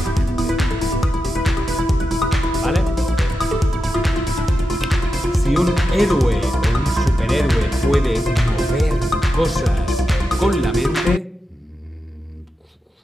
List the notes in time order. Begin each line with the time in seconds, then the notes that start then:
Already playing: E4
0.06 D1 E4 G4, closed hi-hat
0.17 B3 E4, kick, closed hi-hat
0.27 D1 B3 G4, closed hi-hat
0.38 D1 B3 E4, open hi-hat, high woodblock
0.49 D1 E4 B4, closed hi-hat
0.60 B3 G4, kick, clap, closed hi-hat
0.71 D1 E4 A4, closed hi-hat
0.81 D1 B3 E4, open hi-hat
0.92 D1 B3 G4, closed hi-hat
1.03 E4 B4, kick, closed hi-hat, high woodblock
1.14 E1 E4, closed hi-hat
1.25 E1 E4 G4, open hi-hat
1.35 E1 E4 B4, closed hi-hat
1.46 E4, kick, clap, closed hi-hat
1.57 E1 E4 G4, closed hi-hat, high woodblock
1.68 E1 E4 B4, open hi-hat
1.79 E1 E4, closed hi-hat
1.89 E4 G4, kick, closed hi-hat
2.00 E1 E4 B4, closed hi-hat
2.11 E1 E4, open hi-hat
2.22 E1 G4 B4, closed hi-hat, high woodblock
2.33 E4, kick, clap, closed hi-hat
2.43 E1 E4 B4, closed hi-hat
2.54 E1 E4 G4, open hi-hat
2.65 E1 E4 B4, closed hi-hat
2.76 E4, kick, closed hi-hat, high woodblock
2.86 B1 E4 G4, closed hi-hat
2.97 B1 E4 C5, open hi-hat
3.08 B1 E4, closed hi-hat
3.19 G4 B4, kick, clap, closed hi-hat
3.30 D1 E4, closed hi-hat
3.40 D1 E4, open hi-hat, high woodblock
3.51 D1 G4 A4, closed hi-hat
3.62 E4, kick, closed hi-hat
3.73 D1 E4, closed hi-hat
3.84 D1 E4, open hi-hat
3.94 D1 F4 E5, closed hi-hat, high woodblock
4.05 E4, kick, clap, closed hi-hat
4.16 D1 E4 F4, closed hi-hat
4.27 D1 E4, open hi-hat
4.38 D1 D4 E4, closed hi-hat
4.48 F4 C5, kick, closed hi-hat
4.59 F1 F4, closed hi-hat
4.70 F1 F4, open hi-hat
4.81 F1 F4 C5, closed hi-hat
4.91 F4, kick, clap, closed hi-hat, high woodblock
5.02 F1 F4, closed hi-hat
5.13 F1 F4 C5, open hi-hat
5.24 F1 F4, closed hi-hat
5.35 F4, kick, closed hi-hat
5.45 F1 F4 C5, closed hi-hat
5.56 F1 F4, open hi-hat, high woodblock
5.67 F1 F4 C5, closed hi-hat
5.78 F4, kick, clap, closed hi-hat
5.89 F1 F4 C5, closed hi-hat
5.99 F1 F4, open hi-hat
6.10 F1 F4 C5, closed hi-hat, high woodblock
6.21 F4, kick, closed hi-hat
6.32 C2 F4, closed hi-hat
6.43 C2 F4 D5, open hi-hat
6.53 C2 F4, closed hi-hat
6.64 F4 C5, kick, clap, closed hi-hat
6.75 C2 F4, closed hi-hat, high woodblock
6.86 C2 F4, open hi-hat
6.97 C2 F4 C5, closed hi-hat
7.07 F4, kick, closed hi-hat
7.18 C2 F4, closed hi-hat
7.29 C2 F4, open hi-hat, high woodblock
7.40 C2 F4 D5, closed hi-hat
7.50 F4, kick, clap, closed hi-hat
7.61 C2 F4 C5, closed hi-hat
7.72 C2 F4, open hi-hat
7.83 C2 F4
7.94 F4 C5, kick, closed hi-hat, high woodblock
8.04 F1 F4, closed hi-hat
8.15 F1 F4, open hi-hat
8.26 F1 F4 C5, closed hi-hat
8.37 F4, kick, clap, closed hi-hat
8.48 F1 F4, closed hi-hat, high woodblock
8.58 F1 F4 C5, open hi-hat
8.69 F1 F4, closed hi-hat
8.80 F4, kick, closed hi-hat
8.91 F1 F4 C5, closed hi-hat
9.02 F1 F4, open hi-hat
9.12 F1 F4 C5, closed hi-hat, high woodblock
9.23 F4, kick, clap, closed hi-hat
9.34 F1 F4 C5, closed hi-hat
9.45 F1 F4, open hi-hat
9.56 F1 F4 C5, closed hi-hat
9.66 F4, kick, closed hi-hat, high woodblock
9.77 C2 F4, closed hi-hat
9.88 C2 F4 D5, open hi-hat
9.99 C2 F4, closed hi-hat
10.09 F4 C5, kick, clap, closed hi-hat
10.20 C2 F4, closed hi-hat
10.31 C2 F4, open hi-hat, high woodblock
10.42 C2 F4 A4, closed hi-hat
10.53 F4, closed hi-hat
10.63 F1 F4, closed hi-hat
10.74 F1 F4, open hi-hat
10.85 F1 E4 G4, closed hi-hat, high woodblock
10.96 F4, clap, closed hi-hat
11.07 G1 F4, closed hi-hat, high tom